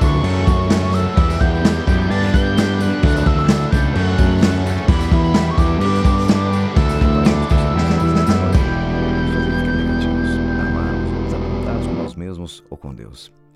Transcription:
Already playing: A4 D5 E5 D6
0.00 D2 D3 E3 A3 D4 E4 A4 C#6, kick, tambourine, crash
0.22 F#2 C#3 F#3 A3 C#4 F#4 A4 C#5 F#5 C#6, crash
0.26 tambourine
0.47 F#2, kick, tambourine, crash
0.62 tambourine
0.69 F#2 C#3 F#3 A3 C#4 F#4 A4, snare, tambourine, crash
0.85 tambourine
0.91 F#2 C#3 F#3 A3 C#4 F#4 A4 E6, tambourine, crash
1.08 tambourine
1.14 E2 B2 E3 G3 B3 E4 G4 B4 E5 G5 E6, kick, crash
1.29 snare, tambourine
1.40 E2 G6, kick, crash
1.55 tambourine
1.61 E2 B2 E3 G3 B3 E4 G4, snare, crash
1.66 tambourine
1.86 E2 F#2 B2 E3 G3 B3 E4 G4, kick, tambourine, crash
2.01 tambourine
2.08 G2 D3 G3 B3 D4 G4 D5 D6 A6, crash
2.34 G2 G6, kick, tambourine, crash
2.47 tambourine
2.56 G2 D3 G3 B3 D4 G4, snare, tambourine, crash
2.78 G2 D3 G3 B3 D4 G4 F#6, tambourine, crash
3.00 D2 D3 A3 D4 A4 D5 E5, kick, crash
3.04 E3 E4 A4
3.16 snare, tambourine
3.26 D2 E6, kick, crash
3.39 tambourine
3.48 D3 E3 A3 D4 E4 A4, snare, tambourine, crash
3.71 C#2 D3 E3 A3 D4 E4 G6, kick, tambourine, crash
3.75 A4
3.85 tambourine
3.94 F#2 C#3 F#3 A3 C#4 F#4 A4 C#5 F#5 C#6 F#6, crash
4.18 F#2, kick, tambourine, crash
4.31 tambourine
4.41 F#2 C#3 F#3 A3 C#4 F#4 A4, snare, tambourine, crash
4.64 F#2 C#3 F#3 A3 C#4 F#4 A4, tambourine, crash
4.86 E2 B2 E3 G3 B3 E4 G4 B4 E5 G5 B5 E6, kick, crash
5.01 snare, tambourine
5.11 E2, kick, crash
5.24 B5, tambourine
5.33 E2 B2 E3 G3 B3 E4 G4, snare, tambourine, crash
5.51 C#6
5.56 E2 B2 E3 G3 B3 E4 G4 D6, kick, tambourine, crash
5.78 G2 D3 G3 B3 D4 G4, crash
5.83 D5 D6
6.05 G2, kick, tambourine, crash
6.18 tambourine
6.26 G2 D3 G3 B3 D4 G4, snare, tambourine, crash
6.49 G2 D3 G3 B3 D4 G4, tambourine
6.53 crash
6.74 D2 D3 E3 A3 D4 E4 A4 E5 E6, kick, tambourine, crash
6.89 snare, tambourine
7.01 D2, kick, crash
7.13 tambourine
7.23 D3 E3 A3 D4 E4 A4 D6, snare, tambourine, crash
7.49 D2 D3 E3 A3 D4 E4 A4 E6, kick, tambourine, crash
7.62 tambourine
7.73 E2 B2 E3 G3 B3 E4 G4 B4 E5 B5
7.78 snare
7.88 snare, tambourine
8.00 E2, tambourine
8.14 snare, tambourine
8.26 E2 F#2 B2 E3 G3 B3 E4 G4, snare, tambourine
8.52 E1 E2 B2 E3 G3 B3 E4 B4 G5 G6, kick, crash, tambourine
8.57 G4

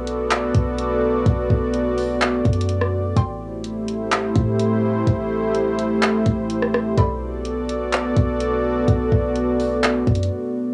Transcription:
Already playing: B1 B3 F#4 A4 D5
0.07 closed hi-hat
0.31 clap, closed hi-hat
0.55 B1, kick, closed hi-hat
0.79 closed hi-hat
1.26 B1, kick, closed hi-hat
1.50 B1, kick
1.74 closed hi-hat
1.98 open hi-hat
2.21 clap, closed hi-hat
2.45 F#2, kick, closed hi-hat
2.53 closed hi-hat
2.61 closed hi-hat
2.69 closed hi-hat
2.81 cross-stick
3.16 A1 A3 E4 G4 C5 G5 C6, kick, closed hi-hat
3.64 closed hi-hat
3.88 closed hi-hat
4.12 clap, closed hi-hat
4.36 A2, kick, closed hi-hat
4.59 closed hi-hat
5.07 A1, kick, closed hi-hat
5.55 closed hi-hat
5.79 closed hi-hat
6.02 clap, closed hi-hat
6.26 A1, kick, closed hi-hat
6.50 closed hi-hat
6.62 cross-stick
6.74 cross-stick
6.97 B1 B3 F#4 A4 D5 B5, kick, closed hi-hat
7.45 closed hi-hat
7.69 closed hi-hat
7.93 clap, closed hi-hat
8.17 B1, kick, closed hi-hat
8.40 closed hi-hat
8.88 B1, kick, closed hi-hat
9.12 B1, kick
9.36 closed hi-hat
9.60 open hi-hat
9.83 clap, closed hi-hat
10.07 F#2, kick, closed hi-hat
10.15 closed hi-hat
10.23 closed hi-hat

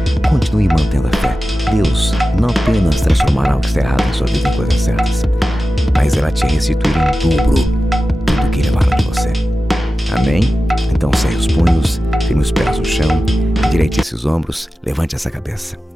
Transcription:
Already playing: A3 E4 B4
0.06 C2, closed hi-hat
0.17 kick
0.24 kick, open hi-hat, low woodblock
0.42 A1 E5, kick, closed hi-hat
0.70 low woodblock
0.78 closed hi-hat
1.13 E1, snare, closed hi-hat
1.24 low woodblock
1.42 open hi-hat
1.49 A1, closed hi-hat
1.59 open hi-hat
1.67 closed hi-hat, low woodblock
1.85 A1, closed hi-hat
2.13 snare, closed hi-hat
2.20 closed hi-hat, low woodblock
2.38 kick
2.49 open hi-hat
2.56 snare, closed hi-hat
2.67 low woodblock
2.74 open hi-hat
2.92 B1, closed hi-hat
3.02 kick
3.10 kick, open hi-hat
3.20 low woodblock
3.27 A1 A3 E4 B4, kick, closed hi-hat
3.45 low woodblock
3.63 closed hi-hat
3.99 snare, closed hi-hat, low woodblock
4.27 open hi-hat
4.35 closed hi-hat
4.45 open hi-hat, low woodblock
4.52 closed hi-hat
4.70 A1, closed hi-hat
4.99 low woodblock
5.06 closed hi-hat
5.24 kick
5.42 A1, snare, closed hi-hat, low woodblock
5.60 open hi-hat
5.77 C2, closed hi-hat
5.88 kick
5.95 kick, open hi-hat, low woodblock
6.13 A1, kick, closed hi-hat
6.42 low woodblock
6.49 closed hi-hat
6.85 E1, snare, closed hi-hat
6.95 low woodblock
7.00 low woodblock
7.03 low woodblock
7.06 low woodblock
7.09 low woodblock
7.13 open hi-hat
7.20 A1, closed hi-hat
7.31 open hi-hat
7.38 closed hi-hat, low woodblock
7.56 A1, closed hi-hat
7.92 closed hi-hat, low woodblock
8.10 kick
8.28 snare, closed hi-hat
8.38 low woodblock
8.63 A1, closed hi-hat
8.74 kick
8.81 C2, kick, open hi-hat
8.92 low woodblock
8.99 A1 G4, kick, closed hi-hat
9.17 low woodblock
9.35 closed hi-hat
9.71 snare, closed hi-hat, low woodblock
9.99 open hi-hat
10.06 closed hi-hat
10.17 open hi-hat, low woodblock
10.24 closed hi-hat
10.42 A1, closed hi-hat
10.70 low woodblock
10.78 closed hi-hat
10.95 kick
11.13 A1, snare, closed hi-hat, low woodblock
11.31 open hi-hat
11.49 C2, closed hi-hat
11.59 kick
11.67 kick, open hi-hat, low woodblock
11.85 A1, kick, closed hi-hat
12.13 low woodblock
12.20 closed hi-hat
12.56 E1, snare, closed hi-hat
12.67 low woodblock
12.84 open hi-hat
12.92 A1, closed hi-hat
13.02 open hi-hat
13.10 closed hi-hat, low woodblock
13.28 A1, closed hi-hat
13.56 snare, closed hi-hat
13.63 closed hi-hat, low woodblock
13.81 kick
13.92 open hi-hat
13.94 open hi-hat
13.95 open hi-hat
13.97 snare, closed hi-hat, open hi-hat
13.99 open hi-hat

